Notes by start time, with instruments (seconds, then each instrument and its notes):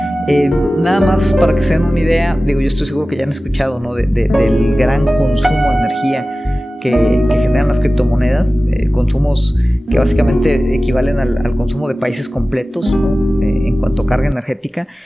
Already playing: tine electric piano D#2 F3 F#3 A#3 C#4, upright piano F#5
0.28 tine electric piano C#4 F#4
0.52 sub bass D#1, tine electric piano F4 A#4
0.64 tine electric piano D#4 G#4
0.89 tine electric piano C#4 F#4
0.99 sub bass F1, tine electric piano F2 G#3, upright piano D5
1.04 tine electric piano C4 D#4
1.08 tine electric piano G4
1.32 upright piano D5
1.37 upright piano C5
3.48 sub bass F1
3.99 sub bass G1
4.30 tine electric piano A3 C#4, upright piano C#5
4.36 sub bass F#1, tine electric piano E4
4.40 tine electric piano G#4
5.07 upright piano D#5
5.45 upright piano F#5
6.45 sub bass F#1
6.88 tine electric piano A#3 B3
6.92 sub bass G#1, tine electric piano D#4, upright piano D#5
6.98 tine electric piano F4
7.04 tine electric piano F#4
7.29 upright piano D#5
8.80 sub bass G#1
9.17 sub bass G#1
9.54 sub bass A#1
9.88 sub bass G#1, tine electric piano A#3 B3 D#4
9.93 tine electric piano G#4
10.15 sub bass A#1
10.22 tine electric piano A#3 C#4
10.28 sub bass D#1, tine electric piano F4 F#4
12.37 sub bass D#1
12.83 tine electric piano G#3 C4
12.87 sub bass F1, tine electric piano D#4
12.92 tine electric piano G4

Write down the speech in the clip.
Eh, nada más para que se den una idea, digo, yo estoy seguro que ya han escuchado, ¿no? del gran consumo de energía que, generan las criptomonedas, eh, consumos que básicamente equivalen al, consumo de países completos ¿no? Eh, en cuanto a carga energética.